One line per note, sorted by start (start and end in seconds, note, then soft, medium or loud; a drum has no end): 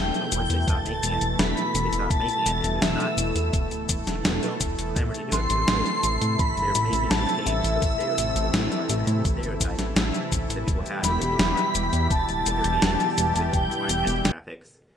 0.00 0.12 E1 loud
0.00 4.92 B2 medium
0.00 4.92 E3 medium
0.00 10.64 A3 medium
0.00 14.32 E4 medium
0.00 10.64 A4 medium
0.00 0.69 G5 loud
0.00 0.64 G6 loud
0.14 closed hi-hat soft
0.14 shaker soft
0.32 0.47 E1 loud
0.32 closed hi-hat loud
0.32 shaker medium
0.50 0.65 E2 medium
0.50 closed hi-hat medium
0.50 shaker soft
0.67 0.83 E1 loud
0.67 1.40 A5 loud
0.67 1.35 A6 loud
0.67 kick loud
0.67 closed hi-hat medium
0.67 shaker soft
0.85 1.01 D1 medium
0.85 closed hi-hat soft
0.85 shaker soft
1.03 1.19 E1 medium
1.03 closed hi-hat loud
1.03 shaker medium
1.21 1.37 E1 medium
1.21 closed hi-hat medium
1.21 shaker soft
1.39 1.54 E1 loud
1.39 2.11 B5 loud
1.39 2.06 B6 loud
1.39 snare loud
1.39 closed hi-hat medium
1.39 shaker soft
1.57 closed hi-hat soft
1.57 shaker soft
1.75 1.90 E1 loud
1.75 closed hi-hat medium
1.75 shaker medium
1.92 2.08 E1 medium
1.92 closed hi-hat medium
1.92 shaker soft
2.10 2.26 E1 loud
2.10 2.83 A5 loud
2.10 2.78 A6 loud
2.10 kick loud
2.10 closed hi-hat medium
2.10 shaker soft
2.29 closed hi-hat soft
2.29 shaker soft
2.46 2.62 E1 medium
2.46 closed hi-hat loud
2.46 shaker medium
2.64 2.79 E1 medium
2.64 closed hi-hat medium
2.64 shaker soft
2.82 2.97 E1 loud
2.82 3.53 E5 medium
2.82 3.49 E6 medium
2.82 snare loud
2.82 closed hi-hat medium
2.82 shaker soft
3.00 closed hi-hat soft
3.00 shaker soft
3.17 3.33 E1 loud
3.17 closed hi-hat loud
3.17 shaker medium
3.35 3.51 E2 medium
3.35 closed hi-hat medium
3.35 shaker soft
3.53 3.69 E1 loud
3.53 kick loud
3.53 closed hi-hat medium
3.53 shaker soft
3.71 3.87 D1 medium
3.71 closed hi-hat soft
3.71 shaker soft
3.89 4.05 E1 medium
3.89 kick medium
3.89 closed hi-hat loud
3.89 shaker medium
4.07 4.22 E1 medium
4.07 snare soft
4.07 closed hi-hat medium
4.07 shaker soft
4.25 4.40 E1 loud
4.25 snare loud
4.25 closed hi-hat medium
4.25 shaker soft
4.43 closed hi-hat soft
4.43 shaker soft
4.61 4.76 E1 loud
4.61 kick medium
4.61 closed hi-hat medium
4.61 shaker medium
4.78 4.94 E1 medium
4.78 closed hi-hat medium
4.78 shaker soft
4.96 5.12 A1 loud
4.96 10.64 C3 medium
4.96 14.32 E3 medium
4.96 kick loud
4.96 closed hi-hat medium
4.96 shaker soft
5.14 closed hi-hat soft
5.14 shaker soft
5.32 5.47 A1 loud
5.32 6.35 C6 loud
5.32 6.35 C7 loud
5.32 snare soft
5.32 closed hi-hat loud
5.32 shaker medium
5.50 5.65 A1 medium
5.50 closed hi-hat medium
5.50 shaker soft
5.68 5.83 A1 loud
5.68 snare loud
5.68 closed hi-hat medium
5.68 shaker soft
5.86 closed hi-hat soft
5.86 shaker soft
6.04 6.19 A1 medium
6.04 closed hi-hat loud
6.04 shaker medium
6.21 6.37 A2 medium
6.21 closed hi-hat medium
6.21 shaker soft
6.39 6.55 A1 loud
6.39 7.12 B5 loud
6.39 7.07 B6 loud
6.39 kick loud
6.39 closed hi-hat medium
6.39 shaker soft
6.57 6.72 G1 medium
6.57 closed hi-hat soft
6.57 shaker soft
6.75 6.90 A1 loud
6.75 closed hi-hat loud
6.75 shaker medium
6.93 7.08 A1 medium
6.93 closed hi-hat medium
6.93 shaker soft
7.10 7.26 A1 loud
7.10 7.48 A5 loud
7.10 7.44 A6 loud
7.10 snare loud
7.10 closed hi-hat medium
7.10 shaker soft
7.29 closed hi-hat soft
7.29 shaker soft
7.46 7.62 A1 loud
7.46 9.61 E5 medium
7.46 9.57 E6 loud
7.46 closed hi-hat loud
7.46 shaker medium
7.64 7.79 A1 medium
7.64 closed hi-hat medium
7.64 shaker soft
7.82 7.97 A1 loud
7.82 kick loud
7.82 closed hi-hat medium
7.82 shaker soft
8.00 closed hi-hat soft
8.00 shaker soft
8.18 8.33 A1 loud
8.18 closed hi-hat medium
8.18 shaker medium
8.36 8.51 A1 medium
8.36 closed hi-hat medium
8.36 shaker soft
8.54 8.69 A1 loud
8.54 snare loud
8.54 closed hi-hat medium
8.54 shaker soft
8.72 closed hi-hat soft
8.72 shaker soft
8.89 9.05 A1 loud
8.89 closed hi-hat medium
8.89 shaker medium
9.07 9.23 A2 medium
9.07 closed hi-hat medium
9.07 shaker soft
9.25 9.40 A1 loud
9.25 kick loud
9.25 closed hi-hat medium
9.25 shaker soft
9.43 9.58 G1 medium
9.43 closed hi-hat soft
9.43 shaker soft
9.61 9.76 A1 loud
9.61 kick medium
9.61 closed hi-hat loud
9.61 shaker medium
9.78 9.94 A1 medium
9.78 snare soft
9.78 closed hi-hat medium
9.78 shaker soft
9.96 10.12 A1 loud
9.96 snare loud
9.96 closed hi-hat medium
9.96 shaker soft
10.14 closed hi-hat soft
10.14 shaker soft
10.32 10.47 A1 loud
10.32 kick medium
10.32 closed hi-hat medium
10.32 shaker medium
10.49 10.65 A1 medium
10.49 closed hi-hat medium
10.49 shaker soft
10.68 10.83 E1 loud
10.68 14.32 B2 medium
10.68 14.32 G3 medium
10.68 14.32 G4 medium
10.68 kick loud
10.68 closed hi-hat medium
10.68 shaker soft
10.86 closed hi-hat soft
10.86 shaker soft
11.03 11.19 E1 loud
11.03 12.12 B5 loud
11.03 12.07 B6 loud
11.03 snare soft
11.03 closed hi-hat medium
11.03 shaker medium
11.21 11.37 E1 medium
11.21 closed hi-hat medium
11.21 shaker soft
11.39 11.55 E1 loud
11.39 snare loud
11.39 closed hi-hat soft
11.39 shaker soft
11.57 closed hi-hat soft
11.57 shaker soft
11.75 11.90 E1 medium
11.75 closed hi-hat medium
11.75 shaker medium
11.93 12.08 E2 medium
11.93 closed hi-hat soft
11.93 shaker soft
12.10 12.26 E1 loud
12.10 13.55 A5 loud
12.10 13.50 A6 loud
12.10 kick loud
12.10 closed hi-hat soft
12.10 shaker soft
12.29 12.44 D1 medium
12.29 closed hi-hat soft
12.29 shaker soft
12.46 12.62 E1 medium
12.46 closed hi-hat medium
12.46 shaker medium
12.64 12.80 E1 medium
12.64 closed hi-hat medium
12.64 shaker soft
12.82 12.97 E1 loud
12.82 snare loud
12.82 closed hi-hat medium
12.82 shaker soft
13.00 closed hi-hat soft
13.00 shaker soft
13.18 13.33 E1 loud
13.18 closed hi-hat medium
13.18 shaker medium
13.35 13.51 E1 medium
13.35 closed hi-hat medium
13.35 shaker soft
13.53 13.69 E1 loud
13.53 14.24 G5 loud
13.53 14.21 G6 medium
13.53 kick loud
13.53 closed hi-hat medium
13.53 shaker soft
13.71 closed hi-hat soft
13.71 shaker soft
13.89 14.04 E1 loud
13.89 closed hi-hat medium
13.89 shaker medium
14.07 14.22 E1 medium
14.07 closed hi-hat medium
14.07 shaker soft
14.25 14.32 E1 loud
14.25 14.32 G5 medium
14.25 14.32 G6 medium
14.25 snare loud
14.25 closed hi-hat soft
14.25 shaker soft